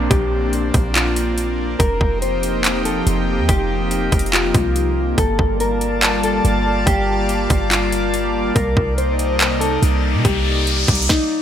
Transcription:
Already playing: analog synth pad A#3 C4 D4, downlifter
0.10 808-style bass A#1, clean electric guitar G4, kick, closed hi-hat
0.53 closed hi-hat
0.74 808-style bass A#1, kick, closed hi-hat
0.95 clean electric guitar F4, clap, closed hi-hat
1.16 closed hi-hat
1.38 closed hi-hat
1.79 808-style bass F1, analog synth pad F3 A#3 C4 D#4 G4, clean electric guitar A#4, kick, closed hi-hat
2.01 808-style bass F1, kick
2.22 clean electric guitar C5, closed hi-hat
2.43 closed hi-hat
2.64 clap, closed hi-hat
2.85 clean electric guitar A4, closed hi-hat
3.07 808-style bass F1, closed hi-hat
3.38 808-style bass F2
3.49 808-style bass F1, clean electric guitar G4, kick, closed hi-hat
3.91 closed hi-hat
4.12 808-style bass F1, kick, closed hi-hat
4.19 closed hi-hat
4.26 closed hi-hat
4.33 clean electric guitar F4, clap, closed hi-hat
4.54 808-style bass C2, kick, closed hi-hat
4.76 closed hi-hat
5.18 808-style bass G1, analog synth pad G3 F4 D5 A5, synth texture A#3 F5 A5, clean electric guitar A4, kick, closed hi-hat
5.39 808-style bass G1, kick
5.60 clean electric guitar A#4, closed hi-hat
5.81 closed hi-hat
6.03 clap, closed hi-hat
6.23 clean electric guitar A4, closed hi-hat
6.45 808-style bass G1, closed hi-hat
6.86 808-style bass G1, clean electric guitar G4, kick, closed hi-hat
7.29 closed hi-hat
7.50 808-style bass G1, kick, closed hi-hat
7.71 clean electric guitar F4, clap, closed hi-hat
7.92 closed hi-hat
8.14 closed hi-hat
8.55 808-style bass C2, analog synth pad C3 A#3 D#4, synth texture D#4 D5, clean electric guitar A#4, kick, closed hi-hat, riser
8.77 808-style bass C2, kick
8.98 clean electric guitar C5, closed hi-hat
9.19 closed hi-hat
9.40 clap, closed hi-hat
9.61 clean electric guitar A4, closed hi-hat
9.82 808-style bass C2, closed hi-hat
10.14 808-style bass C3
10.25 808-style bass C2, clean electric guitar G4, kick, closed hi-hat
10.67 closed hi-hat
10.88 808-style bass C2, kick, closed hi-hat
10.95 closed hi-hat
11.02 closed hi-hat
11.09 clean electric guitar D#4, kick, snare

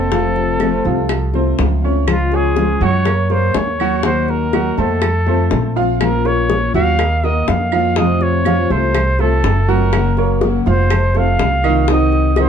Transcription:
Already playing: upright bass F1, steel-string acoustic guitar A#3 D#4 F#4, trumpet A4
0.11 steel-string acoustic guitar C3 F3 A3 C4 F4, grand piano F3 F4, high bongo
0.36 high bongo
0.60 steel-string acoustic guitar C3 F3 A3 C4 F4, grand piano A3 A4, high bongo, claves
0.85 upright bass C2, grand piano F3 F4, steel-string acoustic guitar A3 C4 F4, high bongo
1.09 muted steel-string acoustic guitar stroke, high bongo, claves
1.33 steel-string acoustic guitar A3 C4 F4, grand piano C4 C5, high bongo
1.59 upright bass C#2, grand piano F3 F4, high bongo, low bongo
1.82 steel-string acoustic guitar A3 C4 F4, grand piano C#4 C#5
2.07 steel-string acoustic guitar C#3 F3 G#3 C#4 F4, high bongo, claves
2.11 trumpet F4
2.32 grand piano G#3 G#4 C#5, trumpet G#4, high bongo
2.56 steel-string acoustic guitar C#3 F3 G#3 C#4 F4, high bongo
2.80 upright bass F#2, grand piano F#3 F#4 F#5, steel-string acoustic guitar G#3 C#4 F4, trumpet C#5, high bongo
3.05 grand piano A#3 A#4 C#5, muted steel-string acoustic guitar stroke, high bongo, claves
3.30 grand piano A#3 A#4 C#5, steel-string acoustic guitar A#3 C#4 G#4, trumpet C5, high bongo
3.54 upright bass D#2, trumpet C#5, high bongo, low bongo
3.78 grand piano F#3 F#4 F#5, steel-string acoustic guitar A#3 C#4 G#4, claves
4.03 steel-string acoustic guitar D#3 A#3 D#4 F#4, grand piano F#3 F#4 F#5, trumpet C5, high bongo
4.28 trumpet A#4, high bongo
4.53 steel-string acoustic guitar D#3 A#3 D#4 F#4, grand piano F#3 F#4 F#5, high bongo, claves
4.78 upright bass F2, grand piano A3 A4 C5, steel-string acoustic guitar A#3 D#4 F#4, trumpet A4, high bongo
5.02 muted steel-string acoustic guitar stroke, high bongo, claves
5.26 grand piano A3 A4 C5, steel-string acoustic guitar A3 C4 F4, high bongo
5.51 upright bass A#1, high bongo, low bongo
5.76 grand piano F3 F4 F5, steel-string acoustic guitar A3 C4 F4
6.00 steel-string acoustic guitar F3 A#3 C#4 F4, trumpet A#4, high bongo, claves
6.25 grand piano A#3 A#4 C#5, trumpet C#5, high bongo
6.49 steel-string acoustic guitar F3 A#3 C#4 F4, high bongo
6.74 upright bass D#2, grand piano F#3 F#4 F#5, steel-string acoustic guitar A#3 C#4 F4, trumpet F5, high bongo
6.99 grand piano A#3 A#4 D#5, muted steel-string acoustic guitar stroke, high bongo, claves
7.24 grand piano A#3 A#4 D#5, steel-string acoustic guitar A#3 D#4 F#4, trumpet D#5, high bongo
7.48 upright bass F2, trumpet F5, high bongo, low bongo
7.72 grand piano F3 F4 F5, steel-string acoustic guitar A#3 D#4 F#4, claves
7.96 steel-string acoustic guitar C3 F3 A3 C4 F4, grand piano F3 F4 F5, trumpet D#5, high bongo
8.21 trumpet C#5, high bongo
8.45 steel-string acoustic guitar C3 F3 A3 C4 F4, grand piano F3 F4 F5, high bongo, claves
8.70 upright bass C2, grand piano A3 A4 C5, steel-string acoustic guitar A3 C4 F4, trumpet C5, high bongo
8.95 muted steel-string acoustic guitar stroke, high bongo, claves
9.19 grand piano A3 A4 C5, steel-string acoustic guitar A3 C4 F4, trumpet A4, high bongo
9.44 upright bass F#1, high bongo, low bongo
9.68 grand piano F#3 F#4 F#5, steel-string acoustic guitar A3 C4 F4, trumpet A#4
9.93 steel-string acoustic guitar C#3 F#3 A#3 C#4 F#4, high bongo, claves
10.17 grand piano A#3 A#4 C#5, high bongo
10.41 steel-string acoustic guitar C#3 F#3 A#3, high bongo
10.46 steel-string acoustic guitar C#4 F#4
10.66 upright bass F1, grand piano F3 F4 F5, steel-string acoustic guitar A#3 C#4 F#4, trumpet C5, high bongo
10.90 grand piano A3 A4 C5, muted steel-string acoustic guitar stroke, high bongo, claves
11.15 grand piano A3 A4 C5, steel-string acoustic guitar C4 F4, trumpet F5, high bongo
11.19 steel-string acoustic guitar A3
11.39 upright bass C2, high bongo, low bongo
11.64 grand piano D#3 D#4 D#5, steel-string acoustic guitar C4 F4, claves
11.68 steel-string acoustic guitar A3
11.88 grand piano D#3 D#4 D#5, steel-string acoustic guitar C4 D#4, trumpet D#5, high bongo
11.92 steel-string acoustic guitar F#4
12.12 high bongo
12.36 grand piano D#3 D#4 D#5, steel-string acoustic guitar C4 D#4 F#4, high bongo, claves
12.41 trumpet C5

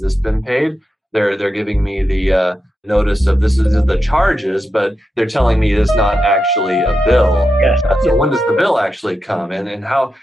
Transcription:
0.03 analog synth bass F1
0.27 analog synth bass F1
1.74 analog synth bass G#1
1.98 analog synth bass F1
2.22 analog synth bass F1
2.96 analog synth bass F1
3.20 analog synth bass C2
3.93 analog synth bass D#1
4.17 analog synth bass D#1
5.39 analog synth bass A#1
5.64 analog synth bass G1
5.77 analog synth bass A#1
5.88 analog synth bass F1, soft synth lead D#5
6.13 analog synth bass F1, soft synth lead F5
6.86 analog synth bass D#1, soft synth lead D#5
7.10 analog synth bass C2
7.35 soft synth lead D5
7.83 analog synth bass F1, soft synth lead C5
8.08 analog synth bass F1
8.32 soft synth lead A#4
8.57 soft synth lead C5

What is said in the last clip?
this been paid? They're they're giving me the uh, notice of this is the charges, but they're telling me it's not actually a bill. Yes. Uh, so when does the bill actually come, and and how?